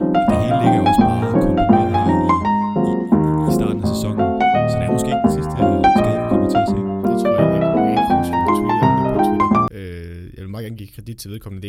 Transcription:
Already playing: F3 G3 C4 C#4 D#4
0.15 F5
0.28 A#1 D#5
0.51 F5
0.63 F3 G3 C4 C#4 D#4 G5
0.86 G#5
0.98 A#1 A#2 G5
1.22 A#4
1.33 F3 G3 C4 C#4 D#4 C#5
1.57 F5
1.69 A#1 A#2
1.73 G5
1.94 G#5
2.05 F3 G3 C4 C#4 D#4 A#5
2.29 C6
2.41 G#2
2.45 A#5
2.76 F#3 G#3 A#3 C4 F4
3.12 D#2 D#3
3.47 F#3 G#3 A#3 C4 F4
3.83 A1
4.17 A3 C4 F#4 F5
4.40 F#5
4.53 D#1 D#5
4.88 A3 C4 F#4
5.11 F5
5.24 D#2
5.59 G3 C4 C#4 D#4 F4 F5
5.84 G5
5.95 A#1 D#5
6.31 G3 C4 C#4 D#4 F4
6.55 F5
6.68 G2
7.03 G3 A#3 F4 F5
7.25 D5
7.38 C2 E3 D#5
7.61 E5
7.73 G#3 A#3 C4 E4 F#5
7.97 G#5
8.09 F2 G5
8.33 A#5
8.46 G#3 D#4 F4 C6
8.69 A5
8.82 C2 C3 A#5
9.04 D#5
9.14 G#3 D#4 F4
9.19 G5
9.40 C6
9.51 A#1
9.55 D6

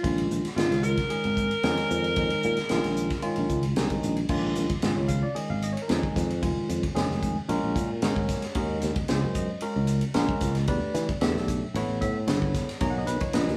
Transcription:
Already playing: F4
0.03 A#1 D#3 G#3 C#4 F4, kick, ride
0.18 ride
0.31 A#1, hi-hat pedal
0.45 muted fretless electric bass stroke, snare, ride
0.56 G#1 D#3 G#3 C#4 F4, snare, ride
0.71 C#2, snare, ride
0.83 A#4, hi-hat pedal
0.97 kick, snare, ride
1.10 D#3 G#3 C#4 G#4, ride
1.24 G#1, ride
1.37 kick, hi-hat pedal
1.51 ride
1.63 F2 D#3 G#3 C#4 D#4, snare, ride
1.77 snare, ride
1.90 F2, hi-hat pedal
2.04 ride
2.16 D#3 G#3 C#4 D#4, kick, ride
2.30 ride
2.43 A#2, hi-hat pedal
2.57 muted fretless electric bass stroke, snare, ride
2.69 A#1 D#3 G#3 C#4 F4, snare, ride
2.84 A#1, snare, ride
2.96 hi-hat pedal
3.10 kick, snare, ride
3.22 D#3 G#3 C#4 F4, ride
3.36 A#1, ride
3.49 C#2, kick, hi-hat pedal
3.63 ride
3.76 C2 D#3 G#3 C#4 D#4, snare, ride
3.90 kick, ride
4.03 A#1, hi-hat pedal
4.16 ride
4.29 A#1 D#3 G#3 C#4 F4, kick, crash
4.55 A#1, hi-hat pedal, ride
4.69 muted fretless electric bass stroke, kick, ride
4.82 G#1 D#3 G#3 C#4 F4 G#4, snare, ride
4.96 C#2 C#5
5.08 F5, kick, hi-hat pedal, ride
5.23 D5
5.35 D#3 G#3 C#4 G#4 D#5, ride
5.50 G#1 F5
5.62 D#5, hi-hat pedal, ride
5.73 C#5
5.77 ride
5.82 A#4
5.88 F2 D#3 G#3 C#4 D#4 G#4, snare, ride
6.03 kick
6.16 F2, kick, snare, hi-hat pedal, ride
6.30 ride
6.42 F1 D#3 G#3 C#4 F4, kick, ride
6.57 muted fretless electric bass stroke
6.69 F2, hi-hat pedal, ride
6.83 muted fretless electric bass stroke, kick, ride
6.95 F1 D#3 G#3 C#4 G#4, snare, ride
7.11 F1, snare
7.23 kick, hi-hat pedal, ride
7.49 A#1 G#3 C#4 F#4 A#4, ride
7.64 A#1
7.76 A#2, kick, hi-hat pedal, ride
8.02 G#1 G#3 C#4 F#4 A#4 C#5, snare, ride
8.16 kick
8.29 kick, snare, hi-hat pedal, ride
8.42 snare, ride
8.55 D#2 G#3 C#4 F#4 A#4 D#5, kick, ride
8.82 D#2, snare, hi-hat pedal, ride
8.96 kick, ride
9.08 C#2 G#3 C#4 F#4 C5, snare, ride
9.24 F#2
9.35 D#5, kick, hi-hat pedal, ride
9.61 G#3 C#4 F#4 A#4, ride
9.76 C#2
9.87 hi-hat pedal, ride
10.01 ride
10.14 A#1 G#3 C#4 F#4 A#4, snare, ride
10.29 kick
10.40 C#2, kick, snare, hi-hat pedal, ride
10.55 snare, ride
10.67 E2 A3 D4 G4 B4 D5, kick, ride
10.84 muted fretless electric bass stroke
10.95 E3, snare, hi-hat pedal, ride
11.09 muted fretless electric bass stroke, kick, ride
11.21 E2 A3 D4 G4 A4 E5, snare, ride
11.35 B1, snare
11.48 kick, hi-hat pedal, ride
11.74 A1 B3 E4 A4 C#5, ride
11.88 A1
12.01 A2 E5, kick, hi-hat pedal, ride
12.27 G1 B3 E4 A4 C#5, snare, ride
12.42 kick
12.54 kick, snare, hi-hat pedal, ride
12.69 snare, ride
12.80 B1 A#2 A#3 D#4 G#4 C#5 A#5, kick, ride
12.90 F#5
12.98 D#5
13.07 B1 B4, hi-hat pedal, ride
13.20 C#5, muted fretless electric bass stroke, kick, ride
13.33 A#1 A#2 D#4 G#4 B4 D#5, snare, ride
13.48 D#2, snare

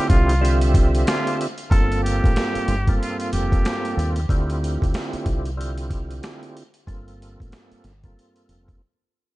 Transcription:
Already playing: D3 C4 E4 F4 G4
0.09 C2 F4, kick, closed hi-hat
0.29 closed hi-hat
0.41 D3 C4 F4 G4 E5, closed hi-hat
0.61 closed hi-hat
0.74 kick, closed hi-hat
0.95 closed hi-hat
1.07 F4, snare, closed hi-hat
1.27 closed hi-hat
1.41 closed hi-hat
1.58 closed hi-hat
1.70 G1 G2 A#3 C4 F4 A4, kick, closed hi-hat
1.92 closed hi-hat
2.03 G4, closed hi-hat
2.24 A1, kick, closed hi-hat
2.36 snare, closed hi-hat
2.55 muted fingered electric bass stroke, closed hi-hat
2.68 G1, closed hi-hat
2.87 G2 A#3 C4 F4 A4, kick, closed hi-hat
3.01 F4, closed hi-hat
3.19 F4, closed hi-hat
3.33 F1 G4, closed hi-hat
3.52 kick, closed hi-hat
3.65 snare, closed hi-hat
3.85 closed hi-hat
3.97 D#2, closed hi-hat
4.16 closed hi-hat
4.29 D2 D3 C4 E4 F4 G4, kick, closed hi-hat
4.50 closed hi-hat
4.64 closed hi-hat
4.82 D2, kick, closed hi-hat
4.94 snare, closed hi-hat
5.13 muted fingered electric bass stroke, closed hi-hat
5.26 C2, kick, closed hi-hat
5.45 closed hi-hat
5.57 D3 C4 E4 F4 G4, closed hi-hat
5.78 closed hi-hat
5.90 kick, closed hi-hat
6.11 closed hi-hat
6.23 snare, closed hi-hat
6.43 closed hi-hat
6.57 closed hi-hat
6.74 closed hi-hat
6.87 G1 G2 A#3 C4 F4 A4, kick, closed hi-hat
7.08 closed hi-hat
7.22 closed hi-hat
7.40 A1, kick, closed hi-hat
7.52 snare, closed hi-hat
7.71 muted fingered electric bass stroke, closed hi-hat
7.84 G1, snare, closed hi-hat
8.04 G2 A#3 C4 F4 A4, kick, closed hi-hat
8.19 closed hi-hat
8.36 closed hi-hat
8.49 F1, closed hi-hat
8.68 kick, closed hi-hat

